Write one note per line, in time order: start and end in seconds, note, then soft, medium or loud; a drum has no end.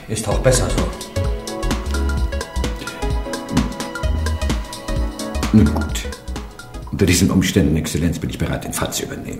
0.31 0.63 F#1 loud
0.31 1.01 A3 loud
0.31 1.01 E4 loud
0.31 4.03 E4 medium
0.31 1.01 F#4 loud
0.31 1.01 G#4 loud
0.31 0.54 C#5 loud
0.31 1.01 C#5 loud
0.31 7.77 B5 medium
0.31 kick loud
0.31 tambourine soft
0.41 1.94 A3 medium
0.47 tambourine soft
0.54 2.81 F#5 medium
0.54 cross-stick medium
0.54 open hi-hat loud
0.54 tambourine medium
0.70 0.76 E1 loud
0.70 0.98 C#5 medium
0.70 closed hi-hat medium
0.70 tambourine soft
0.78 kick loud
0.78 snare loud
0.78 tambourine soft
0.93 closed hi-hat soft
0.93 tambourine soft
1.01 open hi-hat loud
1.01 tambourine medium
1.06 4.79 G#5 medium
1.16 1.22 F#2 loud
1.16 1.23 A3 medium
1.16 1.23 E4 medium
1.16 1.23 F#4 medium
1.16 1.23 G#4 medium
1.16 1.44 C#5 medium
1.16 1.23 C#5 loud
1.16 closed hi-hat medium
1.16 tambourine soft
1.24 1.36 A3 loud
1.24 1.35 E4 medium
1.24 1.36 F#4 medium
1.24 1.36 G#4 medium
1.24 1.35 B4 loud
1.24 kick loud
1.24 tambourine soft
1.39 tambourine soft
1.47 1.92 A3 medium
1.47 1.92 E4 medium
1.47 1.92 F#4 medium
1.47 1.92 G#4 medium
1.47 1.92 C#5 loud
1.47 open hi-hat loud
1.47 tambourine medium
1.63 1.69 E1 medium
1.63 1.85 C#5 loud
1.63 closed hi-hat medium
1.63 tambourine soft
1.71 kick loud
1.71 snare loud
1.71 tambourine soft
1.86 2.26 C#2 loud
1.86 closed hi-hat medium
1.86 tambourine soft
1.94 2.05 B3 medium
1.94 2.05 C#4 medium
1.94 2.05 E4 medium
1.94 2.05 G#4 medium
1.94 2.05 B4 loud
1.94 cross-stick soft
1.94 open hi-hat loud
1.94 tambourine medium
1.94 high woodblock medium
2.09 closed hi-hat medium
2.09 tambourine soft
2.09 high woodblock medium
2.13 4.79 B4 medium
2.17 kick loud
2.17 tambourine soft
2.29 2.38 C#2 medium
2.29 7.75 C#5 medium
2.29 2.55 C#5 loud
2.29 tambourine soft
2.41 cross-stick medium
2.41 open hi-hat loud
2.41 tambourine medium
2.56 2.62 B1 loud
2.56 closed hi-hat medium
2.56 tambourine soft
2.64 2.87 B4 loud
2.64 kick loud
2.64 snare loud
2.64 tambourine soft
2.79 closed hi-hat soft
2.79 tambourine soft
2.87 open hi-hat loud
2.87 tambourine medium
2.87 high woodblock medium
3.02 3.08 G#1 medium
3.02 3.08 B3 medium
3.02 3.08 C#4 medium
3.02 3.08 E4 medium
3.02 3.97 G#4 medium
3.02 3.08 G#4 medium
3.02 3.08 D#5 loud
3.02 closed hi-hat medium
3.02 tambourine soft
3.10 kick loud
3.10 tambourine soft
3.25 3.37 B3 medium
3.25 3.37 C#4 medium
3.25 3.37 E4 medium
3.25 3.37 G#4 medium
3.25 3.36 C#5 loud
3.25 tambourine soft
3.33 cross-stick medium
3.33 open hi-hat loud
3.33 tambourine medium
3.49 3.55 B3 medium
3.49 3.55 C#4 medium
3.49 3.55 E4 medium
3.49 3.55 G#4 medium
3.49 3.55 C#5 medium
3.49 closed hi-hat medium
3.49 tambourine soft
3.57 kick loud
3.57 snare loud
3.57 tambourine soft
3.72 closed hi-hat medium
3.72 tambourine soft
3.80 cross-stick soft
3.80 snare medium
3.80 open hi-hat loud
3.80 tambourine medium
3.95 closed hi-hat medium
3.95 tambourine soft
3.95 high woodblock medium
4.03 4.35 D#2 loud
4.03 5.89 D#4 medium
4.03 4.26 D#5 loud
4.03 kick loud
4.03 tambourine soft
4.17 5.89 A4 medium
4.17 tambourine soft
4.26 cross-stick medium
4.26 open hi-hat loud
4.26 tambourine medium
4.41 4.48 C#2 loud
4.41 4.70 D#5 medium
4.41 closed hi-hat medium
4.41 tambourine soft
4.46 6.65 F#5 medium
4.46 kick loud
4.46 snare loud
4.46 tambourine soft
4.65 closed hi-hat soft
4.65 tambourine soft
4.73 open hi-hat loud
4.73 tambourine medium
4.88 4.94 D#1 loud
4.88 4.95 A3 medium
4.88 4.95 C#4 medium
4.88 4.95 D#4 medium
4.88 4.95 F#4 medium
4.88 4.95 C#5 medium
4.88 5.16 D#5 medium
4.88 closed hi-hat medium
4.88 tambourine soft
4.96 5.08 A3 loud
4.96 5.08 C#4 medium
4.96 5.08 D#4 medium
4.96 5.08 F#4 medium
4.96 5.08 A4 loud
4.96 kick loud
4.96 tambourine soft
5.11 tambourine soft
5.19 5.64 A3 loud
5.19 5.64 C#4 medium
5.19 5.64 D#4 medium
5.19 5.64 F#4 medium
5.19 5.64 C#5 loud
5.19 open hi-hat loud
5.19 tambourine medium
5.35 5.41 C#2 medium
5.35 5.57 D#5 loud
5.35 closed hi-hat medium
5.35 tambourine soft
5.43 kick loud
5.43 snare loud
5.43 tambourine soft
5.58 5.86 D#2 loud
5.58 closed hi-hat medium
5.58 tambourine soft
5.66 5.77 A3 medium
5.66 5.77 C#4 medium
5.66 5.77 D#4 medium
5.66 5.77 F#4 medium
5.66 5.77 A4 loud
5.66 cross-stick soft
5.66 open hi-hat loud
5.66 tambourine medium
5.66 high woodblock medium
5.81 closed hi-hat medium
5.81 tambourine soft
5.81 high woodblock medium
5.89 7.75 E4 medium
5.89 kick loud
5.89 tambourine soft
6.01 6.10 C#2 medium
6.01 7.76 B4 medium
6.01 6.27 B4 medium
6.01 7.75 G#5 medium
6.01 tambourine soft
6.12 cross-stick medium
6.12 open hi-hat loud
6.12 tambourine medium
6.28 6.34 B1 loud
6.28 closed hi-hat medium
6.28 tambourine soft
6.36 6.59 G#4 loud
6.36 kick loud
6.36 snare loud
6.36 tambourine soft
6.51 closed hi-hat soft
6.51 tambourine soft
6.59 open hi-hat loud
6.59 tambourine medium
6.59 high woodblock medium
6.74 6.80 G#1 loud
6.74 6.80 B3 medium
6.74 6.80 C#4 medium
6.74 6.80 E4 medium
6.74 7.69 G#4 medium
6.74 6.80 G#4 medium
6.74 6.80 D#5 loud
6.74 closed hi-hat medium
6.74 tambourine soft
6.82 kick loud
6.82 tambourine soft
6.97 7.09 B3 medium
6.97 7.09 C#4 medium
6.97 7.09 E4 medium
6.97 7.09 G#4 medium
6.97 7.09 C#5 loud
6.97 tambourine soft
7.05 cross-stick medium
7.05 open hi-hat loud
7.05 tambourine medium
7.21 7.27 B3 medium
7.21 7.27 C#4 medium
7.21 7.27 E4 medium
7.21 7.27 G#4 medium
7.21 7.27 C#5 medium
7.21 closed hi-hat medium
7.21 tambourine soft
7.29 kick loud
7.29 snare loud
7.29 tambourine soft
7.44 7.50 G#1 medium
7.44 closed hi-hat medium
7.44 tambourine soft
7.52 7.63 B1 loud
7.52 cross-stick soft
7.52 snare medium
7.52 open hi-hat loud
7.52 tambourine medium
7.67 closed hi-hat medium
7.67 tambourine soft
7.67 high woodblock medium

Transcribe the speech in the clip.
Ist auch besser so. Nun gut. Unter diesen Umständen, Exzellenz, bin ich bereit, den Fall zu übernehmen.